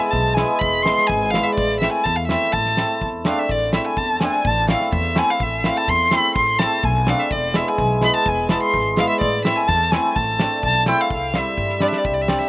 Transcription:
Already playing: hammered dulcimer G#3
0.00 violin G#5
0.11 upright bass B1, violin A5, kick
0.34 hammered dulcimer G#3 B3, violin G#5, snare
0.38 hammered dulcimer E4
0.59 upright bass E1, violin B5, kick
0.82 hammered dulcimer G#3 B3, violin C6, snare
0.86 hammered dulcimer E4
0.98 snare
1.07 upright bass G#1, violin G#5, kick
1.30 hammered dulcimer G#3 B3, violin F5, snare
1.35 hammered dulcimer E4
1.44 violin E5
1.55 upright bass A1, violin D5, kick
1.70 snare
1.80 hammered dulcimer A3 C4 E4, violin E5, snare
1.92 violin G#5
2.04 upright bass E2, violin A5, kick
2.16 violin F5
2.27 hammered dulcimer A3 C4 E4, violin E5, snare
2.52 upright bass A1, violin A5, kick
2.65 snare
2.76 hammered dulcimer A3 C4 E4, snare
3.01 upright bass E2, kick
3.24 hammered dulcimer A3 C4 D4, violin F5, snare
3.39 violin E5
3.49 upright bass A1, violin D5, kick
3.72 hammered dulcimer A3 C4 E4, violin E5, snare
3.87 violin G#5
3.97 upright bass E2, violin A5, kick
4.20 hammered dulcimer A3 C4 D4, violin G#5, snare
4.45 upright bass A1, violin A5, kick
4.68 hammered dulcimer A3 C4 E4, violin F5, snare
4.81 snare
4.92 upright bass E2, violin E5, kick
5.15 hammered dulcimer A3 C4 E4, violin G#5, snare
5.30 violin F5
5.40 upright bass A1, violin E5, kick
5.64 hammered dulcimer A3 C4 E4, violin F5, snare
5.77 violin A5
5.88 upright bass E2, violin C6, kick
6.11 hammered dulcimer A3 C4 E4, violin B5, snare
6.35 upright bass A1, violin C6, kick
6.59 hammered dulcimer A3 C4 E4, violin A5, snare
6.83 upright bass B1, violin G#5, kick
7.07 hammered dulcimer A3 C4 D4, violin F5, snare
7.20 violin E5
7.31 upright bass E1, violin D5, kick
7.54 hammered dulcimer G#3 B3 E4, violin E5, snare
7.68 violin G#5
7.78 upright bass B1, kick
8.01 hammered dulcimer G#3 B3 E4, violin B5, snare
8.16 violin A5
8.26 upright bass E1, violin G#5, kick
8.49 hammered dulcimer G#3 B3 E4, violin A5, snare
8.63 violin C6
8.73 upright bass G#1, kick
8.96 hammered dulcimer G#3 B3 E4, violin F5, snare
9.09 violin E5
9.21 upright bass A1, violin D5, kick
9.44 hammered dulcimer A3 C4 E4, violin E5, snare
9.56 violin G#5
9.67 upright bass E2, violin A5, kick
9.91 hammered dulcimer A3 C4 E4, violin G#5, snare
10.15 upright bass A1, violin A5, kick
10.39 hammered dulcimer A3 C4 D4, snare
10.63 upright bass B1, violin A5, kick
10.86 hammered dulcimer A3 C4 E4, violin G5, snare
11.01 violin F5
11.10 upright bass C2, violin F5, kick
11.34 hammered dulcimer G3 C4 E4, violin E5, snare
11.58 upright bass G2, kick
11.69 snare
11.80 hammered dulcimer G3 C4 D4, violin D5, snare
11.89 violin E5, snare
11.98 violin D5
12.05 upright bass C2, violin E5, kick
12.14 violin D5
12.22 violin E5
12.28 hammered dulcimer G3 C4 D4, violin D5, snare
12.38 violin E5, snare

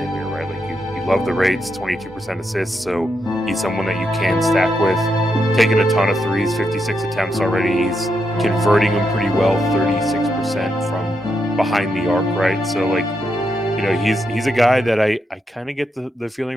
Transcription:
Already playing: double bass section G1, cello section G2, felt piano G2, violin section A4 B4 G5, viola section B4
0.00 felt piano D3
0.52 cello section A2
1.07 cello section B2, felt piano A3 D4 B4
1.62 cello section G2
2.17 cello section A2
2.72 cello section B2
3.25 double bass section A1, cello section A2, felt piano A2, viola section E4, violin section C5 A5
4.28 felt piano E3
5.34 felt piano A3 C4 A4, viola section A4
6.11 viola section G4
6.36 viola section F4
6.60 viola section A4
6.84 viola section G4
7.33 double bass section A1, felt piano A2, cello section A2, viola section F4, violin section C5 F5 A5
8.33 felt piano F3, viola section E4
9.32 felt piano A3 C4 A4, viola section D4
10.28 viola section C4
11.23 double bass section A1, cello section A2, felt piano A2, viola section D4, violin section D5 F5 A5
12.20 felt piano F3
13.21 felt piano A3 F4 A4, viola section G4
14.22 viola section F4
14.48 viola section G4
14.74 viola section A4

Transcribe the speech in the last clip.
him here, right? Like you you love the rates, 22 percent assists, so he's someone that you can stack with. Taking a ton of threes, 56 attempts already. He's converting them pretty well, 36% from behind the arc, right? So like, you know, he's he's a guy that I I kind of get the, the feeling